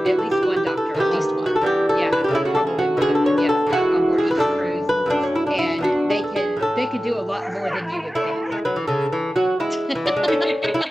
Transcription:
lute
Already playing: E3 G3 B3
0.06 F#4
0.18 A4
0.31 G4
0.43 F#4
0.56 G4
0.67 B4
0.77 A4
0.95 D#3 A3 B3
1.00 G4
1.46 F#4
1.56 A4
1.61 E3 G3 B3
1.66 G4
1.89 A4
2.13 B4
2.24 G4
2.28 C#3 A3
2.33 C#4 E4
2.45 F#4
2.55 A4
2.67 G#4
2.79 F#4
2.97 D3 B3 F#4
3.02 G#4
3.15 A4
3.26 C#5
3.38 B4
3.49 A4
3.66 E3 G#3
3.71 E4 F#4
4.18 G#4
4.31 B4
4.35 F#2 A3 D4
4.40 A4
4.89 B4
5.06 F#2 A3 B3
5.10 D4
5.23 C#4
5.35 E4
5.47 D4
5.58 E4
5.78 E2 B3
5.82 D4 F#4
6.10 G#4
6.24 A4
6.36 G#4
6.57 A2 A3
6.61 C#4 A4
8.15 A3 E4
8.52 G#3
8.65 F#3 B4
8.76 E3
8.87 C#3 A4
9.12 E3
9.36 F#3 F#4
9.60 G#3 E4
9.95 E3
10.06 F#3 D4
10.16 G#3
10.28 A3 C#4
10.64 G#3
10.74 F#3 E4

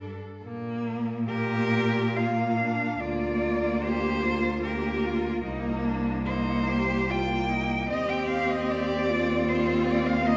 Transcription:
cello
Already playing: G2 D4
0.00 A4
0.43 A#2 A#3
1.28 A#3 G4 A#4
2.15 A#3 F4 F5
2.58 D4
2.99 D2 A#3 F4 D5
3.81 G4 C5
4.23 F4
4.62 A#3 G4 A#4
5.04 F4
5.44 C2 A#3 D#4
5.83 D4
6.25 A#3 D#4 C5
6.69 G4
7.09 A#3 F4 G5
7.49 D#4
7.89 D#2 C4 G4 D#5
8.09 G5
8.29 F5
8.50 D#5
8.70 G4 D5
9.09 F4
9.48 C4 C5
9.87 D5
10.07 F5
10.26 A#3 D#4 D#5

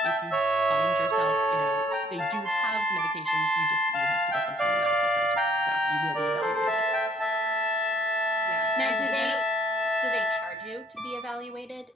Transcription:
bandoneon
0.05 E5 G5
0.31 C#5 E5
1.09 A4 C#5
1.91 G5 A#5
2.18 F5 A5
2.32 A5 C#6
2.45 A5 C6
2.72 A5 C6
2.98 A5 D6
3.26 A5 C6
3.92 F5 A5
4.31 E5 G5
4.58 D5 F5
4.83 D5 F5
5.36 G5 A#5
6.15 A#4 D5
6.41 A4 C5
6.54 A4 C5
6.66 E5 A5
6.93 E5 G5
7.20 E5 A5
10.97 D6

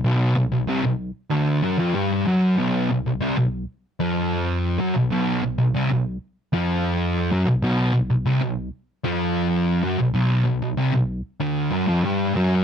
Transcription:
distorted electric guitar
0.04 B1 B2
0.36 B1
0.52 B1
0.68 C2 C3
0.84 B1
1.31 D2 D3
1.64 F#2 F#3
1.79 F2 F3
1.94 G2 G3
2.26 F#2 F#3
2.57 B1 B2
2.90 B1
3.06 B1
3.20 C2 C3
3.38 B1
4.00 F2 F3
4.79 F#2 F#3
4.95 B1
5.11 B1 B2
5.43 B1
5.58 B1
5.75 C2 C3
5.90 B1
6.53 F2 F3
7.32 F#2 F#3
7.47 B1
7.62 B1 B2
7.94 B1
8.10 B1
8.25 C2 C3
8.41 B1
9.04 F2 F3
9.83 F#2 F#3
9.99 B1
10.14 B1 B2
10.45 B1
10.62 B1
10.77 C2 C3
10.93 B1
11.40 D2 D3
11.71 F#2 F#3
11.87 F2 F3
12.04 G2 G3
12.35 F#2 F#3

